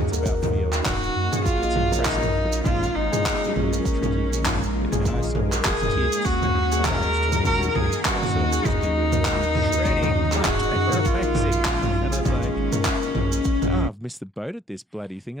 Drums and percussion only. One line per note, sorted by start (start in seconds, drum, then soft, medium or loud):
0.13 shaker medium
0.26 kick loud
0.26 shaker medium
0.43 mid tom medium
0.43 shaker soft
0.73 clap soft
0.73 shaker medium
0.86 kick loud
0.86 clap loud
0.86 mid tom medium
0.86 shaker medium
1.03 shaker soft
1.33 mid tom medium
1.33 shaker medium
1.46 kick loud
1.46 shaker medium
1.63 shaker soft
1.76 mid tom medium
1.93 shaker medium
2.05 kick loud
2.05 clap loud
2.05 shaker medium
2.23 mid tom medium
2.23 shaker soft
2.52 shaker medium
2.65 kick loud
2.65 mid tom medium
2.65 shaker medium
2.83 shaker soft
3.13 mid tom medium
3.13 shaker medium
3.25 kick loud
3.25 clap loud
3.25 shaker medium
3.44 shaker soft
3.56 mid tom medium
3.73 shaker medium
3.85 kick loud
3.85 shaker medium
4.03 mid tom medium
4.03 shaker soft
4.33 shaker medium
4.45 kick loud
4.45 clap medium
4.45 mid tom medium
4.45 shaker medium
4.63 shaker soft
4.92 mid tom medium
4.92 shaker medium
5.05 kick loud
5.05 shaker medium
5.23 shaker soft
5.35 mid tom medium
5.52 clap soft
5.52 shaker medium
5.65 kick loud
5.65 clap loud
5.65 shaker medium
5.82 mid tom medium
5.82 shaker soft
6.12 shaker medium
6.25 kick loud
6.25 shaker medium
6.42 mid tom medium
6.42 shaker soft
6.72 shaker medium
6.85 kick loud
6.85 clap medium
6.85 mid tom medium
6.85 shaker medium
7.02 shaker soft
7.32 mid tom medium
7.32 shaker medium
7.45 kick loud
7.45 shaker medium
7.62 shaker soft
7.75 mid tom medium
7.92 shaker medium
8.05 kick loud
8.05 clap medium
8.05 shaker medium
8.23 mid tom medium
8.23 shaker soft
8.53 shaker medium
8.65 kick loud
8.65 mid tom medium
8.65 shaker medium
8.83 shaker soft
9.12 mid tom medium
9.12 shaker medium
9.25 kick loud
9.25 clap medium
9.25 shaker medium
9.43 shaker soft
9.55 mid tom medium
9.73 shaker medium
9.85 kick loud
9.85 shaker medium
10.03 mid tom medium
10.03 shaker soft
10.32 clap soft
10.32 shaker medium
10.45 kick loud
10.45 clap medium
10.45 mid tom medium
10.45 shaker medium
10.62 shaker soft
10.92 mid tom medium
10.92 shaker medium
11.05 kick loud
11.05 shaker medium
11.23 shaker soft
11.35 mid tom medium
11.52 shaker medium
11.65 kick medium
11.65 clap medium
11.65 shaker medium
11.83 mid tom medium
11.83 shaker soft
12.13 shaker medium
12.25 kick loud
12.25 mid tom medium
12.25 shaker medium
12.42 shaker soft
12.72 mid tom medium
12.72 shaker medium
12.85 kick loud
12.85 clap loud
12.85 shaker medium
13.03 shaker soft
13.15 mid tom medium
13.32 shaker medium
13.45 kick loud
13.45 shaker medium
13.62 mid tom medium
13.62 shaker soft